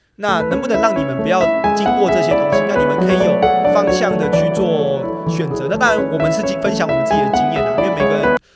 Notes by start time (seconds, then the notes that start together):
0.28 A3
0.40 B4
0.51 C#4 C#5
0.74 E4 E5
0.96 C#4 C#5
1.19 A3
1.41 E4 E5
1.64 G#3 G#5
1.86 B3 F#5
2.08 G#4 E5
2.31 E4 D5
2.52 G#3 C#5
2.75 B3 B4
2.98 F#3
3.10 C#5
3.20 A3 D5
3.42 A4 F#5
3.65 D4 D5
3.87 F#3 C#5
4.11 A3
4.22 B4
4.33 E3 D5
4.57 A3
4.79 A4 C#5
5.03 E4
5.26 E3
5.51 E4 G#4
5.74 A3
5.87 B4
5.98 C#4 C#5
6.20 E4 E5
6.43 C#4 C#5
6.66 A3
6.89 E4 E5
7.11 G#3 G#5
7.34 B3 F#5
7.56 G#4 E5
7.78 E4 D5
8.00 G#3 C#5
8.23 B3 B4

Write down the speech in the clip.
那能不能让你们不要经过这些东西？那你们可以有方向的去做选择。那当然，我们是分享我们自己的经验啊，因为每个人